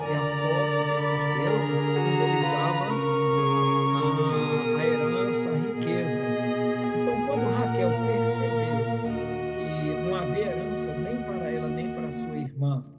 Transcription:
X:1
M:6/8
L:1/16
Q:3/8=39
K:Bbphr
V:1 name="Violin"
b4 c'2 b6 | d'6 e'4 z2 | e4 a2 g2 f4 | e8- e2 z2 |]
V:2 name="Viola"
=d6 B2 A2 c2 | B2 A2 B8 | A6 B6 | G8- G z3 |]
V:3 name="Violin"
B6 A2 G2 F2 | B6 A6 | A6 B6 | G12 |]
V:4 name="Cello" clef=bass
=D,12 | D,6 C,6 | C,6 B,,6 | E,,12 |]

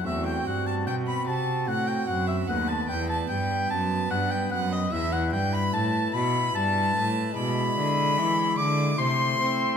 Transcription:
X:1
M:3/4
L:1/16
Q:1/4=74
K:Em
V:1 name="Oboe"
e g f a g b a2 f g f e | f a g a g2 a2 f g f ^d | e f g b a2 b2 a3 z | [K:Ephr] b6 d'2 c'4 |]
V:2 name="Violin"
e g f a g b a2 f g f e | f a g a g2 a2 f g f ^d | e f g b a2 b2 a4 | [K:Ephr] b6 d'2 c'4 |]
V:3 name="Pipe organ"
[A,CF]12 | [A,B,B]12 | [EB]12 | [K:Ephr] [^G,Ed]8 [A,Ec]4 |]
V:4 name="Pipe organ" clef=bass
E,,2 G,,2 B,,2 C,2 A,,2 F,,2 | ^D,,2 E,,2 G,,2 F,,2 G,,2 F,,2 | E,,2 G,,2 A,,2 B,,2 G,,2 A,,2 | [K:Ephr] B,,2 D,2 E,2 D,2 C,2 C2 |]
V:5 name="Cello" clef=bass
E,,2 G,,2 B,,2 C,2 A,,2 F,,2 | ^D,,2 E,,2 G,,2 F,,2 G,,2 F,,2 | E,,2 G,,2 A,,2 B,,2 G,,2 A,,2 | [K:Ephr] B,,2 D,2 E,2 D,2 C,2 C2 |]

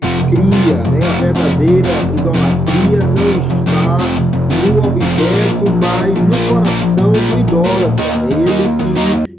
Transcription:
X:1
M:4/4
L:1/8
Q:1/4=181
K:Bbmix
V:1 name="Overdriven electric guitar" clef=bass
[F,,C,F,] [F,,C,] [F,,C,] [F,,C,F,] [F,,C,] [F,,C,] [F,,C,F,] [F,,C,] | [F,,C,F,] [F,,C,] [F,,C,] [F,,C,F,] [F,,C,] [F,,C,] [F,,C,F,] [F,,C,] | [F,,C,F,] [F,,C,] [F,,C,] [F,,C,F,] [F,,C,] [F,,C,] [F,,C,F,] [F,,C,] | [F,,C,F,] [F,,C,] [F,,C,] [F,,C,F,] [F,,C,] [F,,C,] [F,,C,F,] [B,,F,B,] |
[B,,F,B,] [B,,F,] [B,,F,] [B,,F,B,] [B,,F,] [B,,F,] [B,,F,B,] [B,,F,] | [B,,F,B,] [B,,F,] [B,,F,] [B,,F,B,] [B,,F,] [B,,F,] [B,,F,B,] [B,,F,] | [E,B,E] [E,B,] [E,B,] [E,B,E] [E,B,] [E,B,] [E,B,E] [E,B,] |]
V:2 name="Picked electric bass" clef=bass
F,,,2 F,,, F,,, F,,, F,,, F,,, F,,, | F,,,2 F,,,2 F,,,2 F,,,2 | F,,,2 F,,, F,,, F,,, F,,, F,,, F,,, | F,,,2 F,,,2 F,,,2 F,,, B,,, |
B,,,2 B,,, B,,, B,,, B,,, B,,, B,,, | B,,,2 B,,,2 B,,,2 D,,2 | E,,2 E,, E,, E,, E,, E,, E,, |]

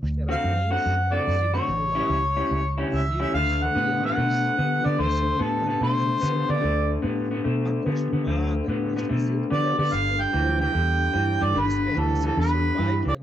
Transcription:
X:1
M:4/4
L:1/8
Q:"Swing" 1/4=146
K:D
V:1 name="Harmonica"
z =f2 ^f2 d2 c- | c6 e e | =f ^f2 f4 d | =c2 A A c3 d- |
d z6 z | z6 d d | =f g2 g4 d | B2 A A B3 d |]
V:2 name="Clean electric guitar" clef=bass
z [D,A,=CF] z [D,A,CF] z [D,A,CF] z [D,A,CF] | z [A,,G,CE] z [A,,G,CE] z [A,,G,CE] z [A,,G,CE] | [D,A,]2 [D,B,] [D,B,] [D,A,]2 [D,B,] [D,B,] | [D,A,]2 [D,B,] [D,B,] [D,A,]2 [D,B,] [D,B,] |
[D,A,]2 [D,B,] [D,B,] [D,A,]2 [D,B,] [D,B,] | [D,A,]2 [D,B,] [D,B,] [D,A,]2 [D,B,] [D,B,] | [G,,D,]2 [G,,E,] [G,,E,] [G,,D,]2 [G,,E,] [G,,E,] | [G,,D,]2 [G,,E,] [G,,E,] [G,,D,]2 [G,,E,] [G,,E,] |]
V:3 name="Fingered electric bass" clef=bass
D,,2 F,,2 F,,2 F,,2 | A,,,2 C,,2 C,,2 C,,2 | D,,2 A,,2 B,,2 D, D, | D,,2 A,,2 B,,2 D, D, |
D,,2 A,,2 B,,2 D, D, | D,,2 A,,2 B,,2 D, D, | G,,,2 D,,2 E,,2 G,, G,, | G,,,2 D,,2 E,,2 G,, C,, |]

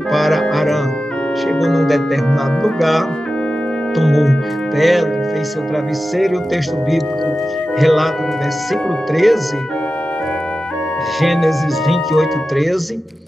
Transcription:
X:1
M:3/4
L:1/8
Q:1/4=58
K:Ab
V:1 name="Flute"
e c d f d e | c e c e f2 | [K:G#m] d3 f3 | =g2 a g a z |]
V:2 name="Clarinet"
c A F B B G | E A E A E A | [K:G#m] B B B B B B | c c c c c c |]
V:3 name="Oboe"
A c B A G F | E4- E z | [K:G#m] z2 B2 c B | A B c2 d c |]
V:4 name="French horn"
A, z D2 B,2 | B,2 A,3 z | [K:G#m] D D D D D D | D D D D D D |]
V:5 name="Bassoon" clef=bass
C,2 D,2 E,2 | A,,2 A,,2 A,,2 | [K:G#m] G,,2 G,,2 G,,2 | D,,2 D,,2 D,,2 |]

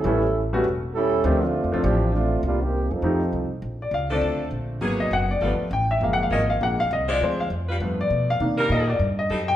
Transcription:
X:1
M:4/4
L:1/8
Q:"Swing" 1/4=201
K:Bb
V:1 name="Saxophone section"
z8 | z8 | z8 | z3 [F,DA]3 z2 |
[_G,E_A]3 z [=G,=B,F=A] z3 | z2 [_G,_DFB] z4 [_A,=DFc]- | [_A,DFc]2 z [G,DF_c] z4 | z [G,CB]3 z2 [G,CEA] z |]
V:2 name="Trombone section"
[G,_D=EA]3 z3 [G,^CEA]2 | [E,A,CG] [A,CDF]2 [F,CDA] [F,CDG]2 [A,CDF]2 | [G,B,DF] [E,B,CG]2 [F,CEA]4 z | z8 |
z8 | z8 | z8 | z8 |]
V:3 name="Grand piano"
[G,A,_C^C=E] z2 [G,A,_C^C_G] z4 | [F,A,CDF] z2 [F,A,CDF]3 z2 | z4 [F,A,CEG] z3 | z d f d2 z3 |
z e _g d2 z =g =e | (3f _g f e f g f e d | c f z3 d2 f- | f2 e d z e2 g |]
V:4 name="Grand piano"
z8 | z8 | z8 | z3 [D,A,C]4- [D,A,C] |
[_G,B,_C]3 z [F,A,=B,] z3 | [F,_A,B,]3 z [F,A,B,] z3 | [F,_A,C] z3 [F,=A,=B,]4 | [E,B,D]3 z4 z |]
V:5 name="Upright bass" clef=bass
A,,,4 =E,,,4 | D,,2- (3D,, F,, _D,, A,,,4 | C,,3 _G,, F,,2 C,,2 | B,,,2 _D,,2 =D,,2 B,,,2 |
_A,,,2 _G,,,2 =G,,, z =A,,,2 | _G,,,2 _A,,,2 B,,,2 C,,2 | D,,2 F,,2 G,,2 =B,,2 | C,2 B,,2 G,,2 _G,,2 |]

